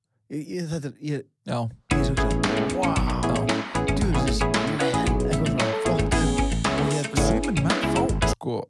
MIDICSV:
0, 0, Header, 1, 6, 480
1, 0, Start_track
1, 0, Key_signature, 3, "major"
1, 0, Tempo, 526316
1, 1742, Time_signature, 4, 2, 24, 8
1, 7600, End_track
2, 0, Start_track
2, 0, Title_t, "Analog polysynth"
2, 0, Program_c, 0, 90
2, 1739, Note_on_c, 0, 59, 90
2, 1742, Note_on_c, 0, 61, 87
2, 1744, Note_on_c, 0, 64, 89
2, 1746, Note_on_c, 0, 68, 103
2, 1886, Note_off_c, 0, 59, 0
2, 1887, Note_off_c, 0, 61, 0
2, 1889, Note_off_c, 0, 64, 0
2, 1890, Note_off_c, 0, 68, 0
2, 1979, Note_on_c, 0, 59, 94
2, 1982, Note_on_c, 0, 61, 88
2, 1984, Note_on_c, 0, 64, 82
2, 1987, Note_on_c, 0, 68, 97
2, 2563, Note_off_c, 0, 59, 0
2, 2565, Note_off_c, 0, 61, 0
2, 2566, Note_off_c, 0, 64, 0
2, 2567, Note_off_c, 0, 68, 0
2, 2944, Note_on_c, 0, 59, 83
2, 2946, Note_on_c, 0, 61, 79
2, 2948, Note_on_c, 0, 64, 79
2, 2952, Note_on_c, 0, 68, 94
2, 3234, Note_off_c, 0, 59, 0
2, 3235, Note_off_c, 0, 61, 0
2, 3236, Note_off_c, 0, 64, 0
2, 3238, Note_off_c, 0, 68, 0
2, 3415, Note_on_c, 0, 59, 90
2, 3418, Note_on_c, 0, 61, 77
2, 3420, Note_on_c, 0, 64, 77
2, 3423, Note_on_c, 0, 68, 96
2, 3637, Note_off_c, 0, 59, 0
2, 3639, Note_off_c, 0, 61, 0
2, 3640, Note_off_c, 0, 64, 0
2, 3641, Note_off_c, 0, 68, 0
2, 3778, Note_on_c, 0, 59, 92
2, 3780, Note_on_c, 0, 61, 79
2, 3783, Note_on_c, 0, 64, 78
2, 3786, Note_on_c, 0, 68, 96
2, 3926, Note_off_c, 0, 59, 0
2, 3926, Note_off_c, 0, 61, 0
2, 3928, Note_off_c, 0, 64, 0
2, 3930, Note_off_c, 0, 68, 0
2, 4019, Note_on_c, 0, 59, 89
2, 4020, Note_on_c, 0, 61, 77
2, 4024, Note_on_c, 0, 64, 85
2, 4026, Note_on_c, 0, 68, 96
2, 4239, Note_off_c, 0, 59, 0
2, 4240, Note_off_c, 0, 61, 0
2, 4241, Note_off_c, 0, 64, 0
2, 4242, Note_off_c, 0, 68, 0
2, 4379, Note_on_c, 0, 59, 89
2, 4381, Note_on_c, 0, 61, 86
2, 4385, Note_on_c, 0, 64, 82
2, 4388, Note_on_c, 0, 71, 107
2, 4453, Note_off_c, 0, 59, 0
2, 4454, Note_off_c, 0, 61, 0
2, 4456, Note_off_c, 0, 64, 0
2, 4458, Note_off_c, 0, 71, 0
2, 4499, Note_on_c, 0, 59, 86
2, 4500, Note_on_c, 0, 61, 79
2, 4504, Note_on_c, 0, 64, 75
2, 4507, Note_on_c, 0, 68, 96
2, 4859, Note_on_c, 0, 76, 67
2, 4865, Note_off_c, 0, 68, 0
2, 5083, Note_off_c, 0, 59, 0
2, 5084, Note_off_c, 0, 61, 0
2, 5086, Note_off_c, 0, 64, 0
2, 5089, Note_off_c, 0, 76, 0
2, 5101, Note_on_c, 0, 73, 68
2, 5215, Note_off_c, 0, 73, 0
2, 5223, Note_on_c, 0, 69, 70
2, 5334, Note_on_c, 0, 59, 80
2, 5335, Note_on_c, 0, 61, 73
2, 5336, Note_on_c, 0, 64, 81
2, 5342, Note_on_c, 0, 68, 93
2, 5451, Note_off_c, 0, 69, 0
2, 5530, Note_off_c, 0, 59, 0
2, 5530, Note_off_c, 0, 61, 0
2, 5531, Note_off_c, 0, 64, 0
2, 5534, Note_off_c, 0, 68, 0
2, 5576, Note_on_c, 0, 59, 103
2, 5579, Note_on_c, 0, 61, 95
2, 5581, Note_on_c, 0, 64, 91
2, 5582, Note_on_c, 0, 68, 115
2, 5870, Note_off_c, 0, 59, 0
2, 5872, Note_off_c, 0, 61, 0
2, 5873, Note_off_c, 0, 64, 0
2, 5873, Note_off_c, 0, 68, 0
2, 6059, Note_on_c, 0, 59, 92
2, 6061, Note_on_c, 0, 61, 85
2, 6065, Note_on_c, 0, 64, 91
2, 6067, Note_on_c, 0, 68, 105
2, 6352, Note_off_c, 0, 59, 0
2, 6353, Note_off_c, 0, 61, 0
2, 6355, Note_off_c, 0, 64, 0
2, 6356, Note_off_c, 0, 68, 0
2, 6535, Note_on_c, 0, 59, 81
2, 6537, Note_on_c, 0, 61, 78
2, 6541, Note_on_c, 0, 64, 73
2, 6544, Note_on_c, 0, 68, 95
2, 6830, Note_off_c, 0, 59, 0
2, 6831, Note_off_c, 0, 61, 0
2, 6833, Note_off_c, 0, 64, 0
2, 6834, Note_off_c, 0, 68, 0
2, 7019, Note_on_c, 0, 59, 94
2, 7021, Note_on_c, 0, 61, 80
2, 7022, Note_on_c, 0, 64, 85
2, 7024, Note_on_c, 0, 68, 103
2, 7312, Note_off_c, 0, 59, 0
2, 7313, Note_off_c, 0, 61, 0
2, 7314, Note_off_c, 0, 64, 0
2, 7314, Note_off_c, 0, 68, 0
2, 7492, Note_on_c, 0, 59, 102
2, 7496, Note_on_c, 0, 61, 97
2, 7497, Note_on_c, 0, 64, 93
2, 7500, Note_on_c, 0, 68, 115
2, 7600, Note_off_c, 0, 59, 0
2, 7600, Note_off_c, 0, 61, 0
2, 7600, Note_off_c, 0, 64, 0
2, 7600, Note_off_c, 0, 68, 0
2, 7600, End_track
3, 0, Start_track
3, 0, Title_t, "Clean electric guitar"
3, 0, Program_c, 1, 27
3, 1744, Note_on_c, 1, 59, 83
3, 1827, Note_off_c, 1, 59, 0
3, 1986, Note_on_c, 1, 57, 75
3, 2068, Note_off_c, 1, 57, 0
3, 2345, Note_on_c, 1, 56, 71
3, 2428, Note_off_c, 1, 56, 0
3, 2587, Note_on_c, 1, 61, 76
3, 2669, Note_off_c, 1, 61, 0
3, 2704, Note_on_c, 1, 59, 82
3, 2787, Note_off_c, 1, 59, 0
3, 3060, Note_on_c, 1, 57, 64
3, 3145, Note_off_c, 1, 57, 0
3, 3180, Note_on_c, 1, 61, 79
3, 3265, Note_off_c, 1, 61, 0
3, 3541, Note_on_c, 1, 61, 75
3, 3625, Note_off_c, 1, 61, 0
3, 3900, Note_on_c, 1, 57, 70
3, 3984, Note_off_c, 1, 57, 0
3, 4019, Note_on_c, 1, 61, 73
3, 4104, Note_off_c, 1, 61, 0
3, 4382, Note_on_c, 1, 61, 68
3, 4466, Note_off_c, 1, 61, 0
3, 4620, Note_on_c, 1, 59, 86
3, 4705, Note_off_c, 1, 59, 0
3, 4980, Note_on_c, 1, 57, 67
3, 5065, Note_off_c, 1, 57, 0
3, 5101, Note_on_c, 1, 61, 75
3, 5185, Note_off_c, 1, 61, 0
3, 5461, Note_on_c, 1, 57, 70
3, 5545, Note_off_c, 1, 57, 0
3, 5581, Note_on_c, 1, 57, 80
3, 5665, Note_off_c, 1, 57, 0
3, 5823, Note_on_c, 1, 61, 72
3, 5907, Note_off_c, 1, 61, 0
3, 6182, Note_on_c, 1, 57, 70
3, 6266, Note_off_c, 1, 57, 0
3, 6423, Note_on_c, 1, 57, 77
3, 6507, Note_off_c, 1, 57, 0
3, 6543, Note_on_c, 1, 59, 79
3, 6626, Note_off_c, 1, 59, 0
3, 6905, Note_on_c, 1, 61, 73
3, 6988, Note_off_c, 1, 61, 0
3, 7141, Note_on_c, 1, 64, 77
3, 7225, Note_off_c, 1, 64, 0
3, 7259, Note_on_c, 1, 64, 88
3, 7344, Note_off_c, 1, 64, 0
3, 7499, Note_on_c, 1, 57, 84
3, 7584, Note_off_c, 1, 57, 0
3, 7600, End_track
4, 0, Start_track
4, 0, Title_t, "Fretless electric bass"
4, 0, Program_c, 2, 35
4, 1742, Note_on_c, 2, 33, 93
4, 1921, Note_off_c, 2, 33, 0
4, 2100, Note_on_c, 2, 33, 84
4, 2224, Note_on_c, 2, 45, 88
4, 2237, Note_off_c, 2, 33, 0
4, 2402, Note_off_c, 2, 45, 0
4, 2579, Note_on_c, 2, 33, 71
4, 2670, Note_off_c, 2, 33, 0
4, 2703, Note_on_c, 2, 35, 87
4, 2936, Note_off_c, 2, 35, 0
4, 2936, Note_on_c, 2, 33, 81
4, 3118, Note_off_c, 2, 33, 0
4, 3179, Note_on_c, 2, 45, 91
4, 3270, Note_off_c, 2, 45, 0
4, 3417, Note_on_c, 2, 33, 91
4, 3509, Note_off_c, 2, 33, 0
4, 3540, Note_on_c, 2, 32, 89
4, 3631, Note_off_c, 2, 32, 0
4, 3661, Note_on_c, 2, 33, 94
4, 3841, Note_off_c, 2, 33, 0
4, 4015, Note_on_c, 2, 33, 86
4, 4107, Note_off_c, 2, 33, 0
4, 4139, Note_on_c, 2, 45, 88
4, 4320, Note_off_c, 2, 45, 0
4, 4499, Note_on_c, 2, 33, 80
4, 4621, Note_off_c, 2, 33, 0
4, 4621, Note_on_c, 2, 35, 91
4, 4801, Note_off_c, 2, 35, 0
4, 4855, Note_on_c, 2, 33, 92
4, 5037, Note_off_c, 2, 33, 0
4, 5097, Note_on_c, 2, 45, 99
4, 5189, Note_off_c, 2, 45, 0
4, 5337, Note_on_c, 2, 33, 90
4, 5428, Note_off_c, 2, 33, 0
4, 5462, Note_on_c, 2, 32, 79
4, 5552, Note_off_c, 2, 32, 0
4, 5582, Note_on_c, 2, 33, 94
4, 5761, Note_off_c, 2, 33, 0
4, 5939, Note_on_c, 2, 33, 89
4, 6030, Note_off_c, 2, 33, 0
4, 6059, Note_on_c, 2, 37, 90
4, 6239, Note_off_c, 2, 37, 0
4, 6540, Note_on_c, 2, 45, 101
4, 6720, Note_off_c, 2, 45, 0
4, 6900, Note_on_c, 2, 33, 99
4, 6990, Note_off_c, 2, 33, 0
4, 7142, Note_on_c, 2, 37, 92
4, 7231, Note_off_c, 2, 37, 0
4, 7260, Note_on_c, 2, 30, 92
4, 7350, Note_off_c, 2, 30, 0
4, 7378, Note_on_c, 2, 32, 87
4, 7469, Note_off_c, 2, 32, 0
4, 7498, Note_on_c, 2, 33, 101
4, 7600, Note_off_c, 2, 33, 0
4, 7600, End_track
5, 0, Start_track
5, 0, Title_t, "Muted clean electric guitar strokes"
5, 2105, Note_on_c, 9, 29, 40
5, 2196, Note_off_c, 9, 29, 0
5, 2464, Note_on_c, 9, 29, 42
5, 2555, Note_off_c, 9, 29, 0
5, 2823, Note_on_c, 9, 29, 42
5, 2914, Note_off_c, 9, 29, 0
5, 3421, Note_on_c, 9, 29, 44
5, 3512, Note_off_c, 9, 29, 0
5, 3780, Note_on_c, 9, 29, 41
5, 3871, Note_off_c, 9, 29, 0
5, 4859, Note_on_c, 9, 29, 44
5, 4950, Note_off_c, 9, 29, 0
5, 5343, Note_on_c, 9, 29, 42
5, 5434, Note_off_c, 9, 29, 0
5, 5945, Note_on_c, 9, 29, 44
5, 6036, Note_off_c, 9, 29, 0
5, 6304, Note_on_c, 9, 29, 43
5, 6395, Note_off_c, 9, 29, 0
5, 6787, Note_on_c, 9, 29, 45
5, 6878, Note_off_c, 9, 29, 0
5, 7024, Note_on_c, 9, 29, 45
5, 7115, Note_off_c, 9, 29, 0
5, 7600, End_track
6, 0, Start_track
6, 0, Title_t, "Drums"
6, 1742, Note_on_c, 9, 36, 111
6, 1742, Note_on_c, 9, 42, 89
6, 1833, Note_off_c, 9, 36, 0
6, 1833, Note_off_c, 9, 42, 0
6, 1863, Note_on_c, 9, 42, 34
6, 1954, Note_off_c, 9, 42, 0
6, 1980, Note_on_c, 9, 42, 66
6, 1982, Note_on_c, 9, 36, 89
6, 2071, Note_off_c, 9, 42, 0
6, 2073, Note_off_c, 9, 36, 0
6, 2103, Note_on_c, 9, 42, 49
6, 2194, Note_off_c, 9, 42, 0
6, 2221, Note_on_c, 9, 42, 97
6, 2224, Note_on_c, 9, 38, 109
6, 2233, Note_on_c, 9, 39, 90
6, 2312, Note_off_c, 9, 42, 0
6, 2315, Note_off_c, 9, 38, 0
6, 2324, Note_off_c, 9, 39, 0
6, 2341, Note_on_c, 9, 42, 34
6, 2433, Note_off_c, 9, 42, 0
6, 2459, Note_on_c, 9, 42, 71
6, 2550, Note_off_c, 9, 42, 0
6, 2584, Note_on_c, 9, 42, 54
6, 2675, Note_off_c, 9, 42, 0
6, 2700, Note_on_c, 9, 42, 86
6, 2703, Note_on_c, 9, 36, 109
6, 2791, Note_off_c, 9, 42, 0
6, 2794, Note_off_c, 9, 36, 0
6, 2824, Note_on_c, 9, 42, 36
6, 2915, Note_off_c, 9, 42, 0
6, 2944, Note_on_c, 9, 42, 68
6, 3035, Note_off_c, 9, 42, 0
6, 3062, Note_on_c, 9, 42, 46
6, 3153, Note_off_c, 9, 42, 0
6, 3184, Note_on_c, 9, 42, 97
6, 3185, Note_on_c, 9, 38, 108
6, 3194, Note_on_c, 9, 39, 84
6, 3276, Note_off_c, 9, 38, 0
6, 3276, Note_off_c, 9, 42, 0
6, 3285, Note_off_c, 9, 39, 0
6, 3421, Note_on_c, 9, 42, 69
6, 3512, Note_off_c, 9, 42, 0
6, 3542, Note_on_c, 9, 36, 82
6, 3543, Note_on_c, 9, 42, 50
6, 3633, Note_off_c, 9, 36, 0
6, 3634, Note_off_c, 9, 42, 0
6, 3659, Note_on_c, 9, 42, 85
6, 3661, Note_on_c, 9, 36, 113
6, 3751, Note_off_c, 9, 42, 0
6, 3752, Note_off_c, 9, 36, 0
6, 3781, Note_on_c, 9, 42, 33
6, 3872, Note_off_c, 9, 42, 0
6, 3899, Note_on_c, 9, 42, 70
6, 3900, Note_on_c, 9, 36, 85
6, 3990, Note_off_c, 9, 42, 0
6, 3991, Note_off_c, 9, 36, 0
6, 4022, Note_on_c, 9, 42, 49
6, 4114, Note_off_c, 9, 42, 0
6, 4139, Note_on_c, 9, 42, 99
6, 4143, Note_on_c, 9, 38, 114
6, 4151, Note_on_c, 9, 39, 89
6, 4230, Note_off_c, 9, 42, 0
6, 4234, Note_off_c, 9, 38, 0
6, 4242, Note_off_c, 9, 39, 0
6, 4262, Note_on_c, 9, 42, 33
6, 4353, Note_off_c, 9, 42, 0
6, 4381, Note_on_c, 9, 42, 73
6, 4472, Note_off_c, 9, 42, 0
6, 4504, Note_on_c, 9, 42, 56
6, 4595, Note_off_c, 9, 42, 0
6, 4620, Note_on_c, 9, 42, 81
6, 4622, Note_on_c, 9, 36, 117
6, 4711, Note_off_c, 9, 42, 0
6, 4713, Note_off_c, 9, 36, 0
6, 4743, Note_on_c, 9, 42, 35
6, 4834, Note_off_c, 9, 42, 0
6, 4862, Note_on_c, 9, 42, 73
6, 4953, Note_off_c, 9, 42, 0
6, 4981, Note_on_c, 9, 42, 45
6, 5072, Note_off_c, 9, 42, 0
6, 5103, Note_on_c, 9, 42, 94
6, 5104, Note_on_c, 9, 38, 104
6, 5113, Note_on_c, 9, 39, 83
6, 5195, Note_off_c, 9, 38, 0
6, 5195, Note_off_c, 9, 42, 0
6, 5204, Note_off_c, 9, 39, 0
6, 5343, Note_on_c, 9, 42, 70
6, 5435, Note_off_c, 9, 42, 0
6, 5463, Note_on_c, 9, 36, 84
6, 5467, Note_on_c, 9, 42, 48
6, 5554, Note_off_c, 9, 36, 0
6, 5558, Note_off_c, 9, 42, 0
6, 5582, Note_on_c, 9, 36, 110
6, 5582, Note_on_c, 9, 42, 92
6, 5582, Note_on_c, 9, 49, 88
6, 5673, Note_off_c, 9, 36, 0
6, 5673, Note_off_c, 9, 42, 0
6, 5673, Note_off_c, 9, 49, 0
6, 5704, Note_on_c, 9, 42, 35
6, 5795, Note_off_c, 9, 42, 0
6, 5819, Note_on_c, 9, 42, 70
6, 5821, Note_on_c, 9, 36, 94
6, 5911, Note_off_c, 9, 42, 0
6, 5912, Note_off_c, 9, 36, 0
6, 5943, Note_on_c, 9, 42, 54
6, 6035, Note_off_c, 9, 42, 0
6, 6059, Note_on_c, 9, 42, 101
6, 6063, Note_on_c, 9, 38, 117
6, 6071, Note_on_c, 9, 39, 96
6, 6150, Note_off_c, 9, 42, 0
6, 6154, Note_off_c, 9, 38, 0
6, 6162, Note_off_c, 9, 39, 0
6, 6181, Note_on_c, 9, 42, 36
6, 6272, Note_off_c, 9, 42, 0
6, 6299, Note_on_c, 9, 46, 80
6, 6390, Note_off_c, 9, 46, 0
6, 6419, Note_on_c, 9, 42, 53
6, 6511, Note_off_c, 9, 42, 0
6, 6538, Note_on_c, 9, 42, 89
6, 6541, Note_on_c, 9, 36, 113
6, 6630, Note_off_c, 9, 42, 0
6, 6632, Note_off_c, 9, 36, 0
6, 6665, Note_on_c, 9, 42, 37
6, 6756, Note_off_c, 9, 42, 0
6, 6781, Note_on_c, 9, 42, 72
6, 6872, Note_off_c, 9, 42, 0
6, 6902, Note_on_c, 9, 42, 52
6, 6993, Note_off_c, 9, 42, 0
6, 7022, Note_on_c, 9, 42, 102
6, 7023, Note_on_c, 9, 38, 115
6, 7031, Note_on_c, 9, 39, 86
6, 7113, Note_off_c, 9, 42, 0
6, 7114, Note_off_c, 9, 38, 0
6, 7122, Note_off_c, 9, 39, 0
6, 7259, Note_on_c, 9, 42, 75
6, 7350, Note_off_c, 9, 42, 0
6, 7380, Note_on_c, 9, 36, 85
6, 7380, Note_on_c, 9, 42, 51
6, 7471, Note_off_c, 9, 36, 0
6, 7471, Note_off_c, 9, 42, 0
6, 7499, Note_on_c, 9, 36, 119
6, 7499, Note_on_c, 9, 42, 91
6, 7590, Note_off_c, 9, 36, 0
6, 7590, Note_off_c, 9, 42, 0
6, 7600, End_track
0, 0, End_of_file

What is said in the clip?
ég, ég, Þetta er, ég, já, ég hugsa Wow. Jesus, man, eitthvað svona flottur og hérna, Sumir menn fá, sko...